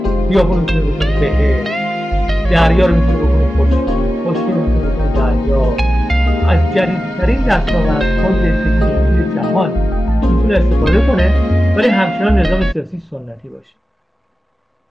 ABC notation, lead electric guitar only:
X:1
M:4/4
L:1/16
Q:1/4=94
K:Fm
V:1 name="Lead electric guitar"
z4 c2 e4 f4 e d- | d6- d z8 z | z4 a2 f8- f2 | e d c8 z6 |
z4 d2 e4 f4 e d |]